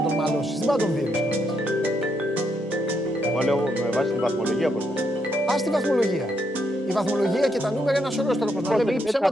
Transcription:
Already playing: kalimba D4 E4 F#4 A4, marimba F#5
0.09 kalimba D4, marimba D5, maracas
0.26 kalimba D3 E3, marimba E5, maracas
0.62 kalimba E4 C5, maracas
0.79 kalimba E3 E4, marimba A4, maracas
0.96 kalimba G4
1.07 marimba B4
1.14 kalimba B2 C5, marimba D5, maracas
1.31 kalimba G3, marimba B4, maracas
1.49 kalimba G3 E5
1.58 marimba A4
1.66 marimba G4, kalimba B4, maracas
1.83 kalimba D4 A4 D5, marimba B4, maracas
2.02 kalimba G4 B4, marimba A4
2.19 kalimba G4, marimba G4
2.36 kalimba E3 G3, marimba B4, maracas
2.53 kalimba G4
2.71 kalimba E4 C5, marimba A4, maracas
2.88 kalimba E3 E4, marimba A4, maracas
3.05 kalimba E4 G4
3.15 marimba B4
3.23 kalimba B2 C5, marimba D5, maracas
3.40 kalimba G3, marimba B4, maracas
3.59 kalimba G3
3.67 marimba A4
3.76 kalimba B4, marimba B4, maracas
3.93 kalimba D4 A4 D5, marimba G4, maracas
4.10 kalimba G4 B4
4.19 marimba E4
4.26 marimba F#4, kalimba G4, maracas
4.44 kalimba G3 C4, marimba G4, maracas
4.62 kalimba E5
4.79 kalimba C5 A5, maracas
4.96 kalimba C4 C5, marimba A4, maracas
5.16 kalimba C5
5.25 marimba B4
5.32 kalimba G4 A5, marimba D5, maracas
5.49 kalimba G3, marimba B4, maracas
5.66 kalimba G3 E5
5.77 marimba A4
5.84 marimba G4, maracas
6.02 kalimba D4 G4, marimba B4, maracas
6.19 kalimba G4 E5
6.29 marimba B4
6.37 kalimba G4, marimba A4, maracas
6.54 kalimba G3 C4, marimba G4, maracas
6.72 kalimba C5
6.90 kalimba C5 F#5, maracas
7.07 kalimba C4 C5, marimba A4, maracas
7.16 marimba G4
7.24 marimba F#4, kalimba E5 A5
7.34 marimba G4
7.42 kalimba G4 C5, maracas
7.59 kalimba D3, maracas
7.77 kalimba D3 B4
7.95 kalimba F#4, maracas
8.12 kalimba A3 D4, maracas
8.30 kalimba D4 B4
8.47 kalimba D4, maracas
8.65 kalimba D3 E3, maracas
8.82 kalimba E4
9.00 kalimba A4, maracas

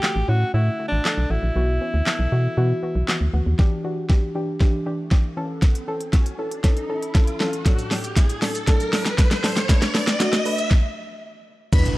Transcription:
Already playing: alto saxophone G4
0.03 synth pluck D3 A3 F#4, snare, clap
0.16 fm bass A1
0.28 fm bass A2, synth pluck D3 A3 C#4, alto saxophone F#4
0.54 fm bass A2, synth pluck D3 A3 F#4, alto saxophone E4
0.79 synth pluck D3 A3 F#4
0.88 alto saxophone D4
0.92 fm bass A1
1.05 synth pluck D3 A3 A4, snare, clap
1.17 fm bass B1
1.30 fm bass A1, synth pluck D3 A3 F#4, alto saxophone E4
1.43 fm bass A#1
1.55 fm bass B1, synth pluck E3 B3 F#4
1.81 synth pluck E3 B3 C#4
1.94 fm bass D2
2.06 synth pluck E3 B3 A4, snare, clap
2.19 fm bass B1
2.32 fm bass B2, synth pluck E3 B3 F#4
2.57 fm bass B2, synth pluck E3 B3 F#4
2.83 synth pluck E3 B3 F#4
2.96 fm bass B1
3.08 synth pluck E3 B3 F#4, snare, clap
3.21 fm bass D2
3.33 fm bass D2, synth pluck E3 B3 F#4
3.46 fm bass D#2
3.59 synth pluck E3 D4 G4, kick, snare, riser
3.84 synth pluck E3 D4 F#4
4.10 synth pluck E3 D4 G4, kick, snare
4.35 synth pluck E3 D4 G4
4.61 synth pluck E3 D4 G4, kick, snare
4.86 synth pluck E3 D4 G4
5.11 synth pluck E3 D4 G4, kick, snare
5.37 synth pluck E3 C#4 A4
5.62 kick, snare, closed hi-hat
5.75 closed hi-hat
5.87 synth pluck E3 C#4 A4
6.00 closed hi-hat
6.13 synth pluck E3 C#4 F#4, kick, snare, closed hi-hat
6.26 closed hi-hat
6.38 synth pluck E3 C#4 A4
6.51 closed hi-hat
6.64 synth pluck E3 C#4 A4, kick, snare, closed hi-hat
6.77 closed hi-hat
6.89 synth pluck E3 C#4 A4
7.02 closed hi-hat
7.15 synth pluck E3 C#4 A4, kick, snare, closed hi-hat
7.27 closed hi-hat
7.40 synth pluck E3 C#4 A4, snare
7.53 closed hi-hat
7.66 synth pluck A2 F#3 D4 A4, kick, snare, closed hi-hat, shaker
7.79 closed hi-hat, shaker
7.91 synth pluck A2 F#3 D4 A4, snare, open hi-hat, shaker
8.04 closed hi-hat, shaker
8.16 synth pluck A2 F#3 D4 E4, kick, snare, closed hi-hat, shaker
8.29 closed hi-hat, shaker
8.42 synth pluck A2 F#3 D4 A4, snare, open hi-hat, shaker
8.55 closed hi-hat, shaker
8.67 synth pluck A2 F#3 D4 A4, kick, snare, closed hi-hat, shaker
8.80 closed hi-hat, shaker
8.93 synth pluck A2 F#3 D4 A4, snare, open hi-hat, shaker
9.06 snare, closed hi-hat, shaker
9.18 synth pluck A2 F#3 D4 A4, kick, snare, closed hi-hat, shaker
9.31 snare, closed hi-hat, shaker
9.44 synth pluck A2 F#3 D4 A4, snare, open hi-hat, shaker
9.56 snare, closed hi-hat, shaker
9.69 synth pluck A3 D4 B4, kick, snare, closed hi-hat, shaker
9.82 snare, closed hi-hat, shaker
9.94 synth pluck A3 D4 B4, snare, open hi-hat, shaker
10.07 snare, closed hi-hat, shaker
10.20 synth pluck A3 D4 F#4, snare, closed hi-hat, shaker
10.33 snare, closed hi-hat, shaker
10.45 synth pluck A3 D4 B4, open hi-hat, shaker
10.58 closed hi-hat, shaker
10.71 kick, snare
11.72 fm bass E2, synth pluck G3 D4 E4 B4, digital synth lead B4, kick, closed hi-hat, crash, impact, shaker
11.86 closed hi-hat, shaker

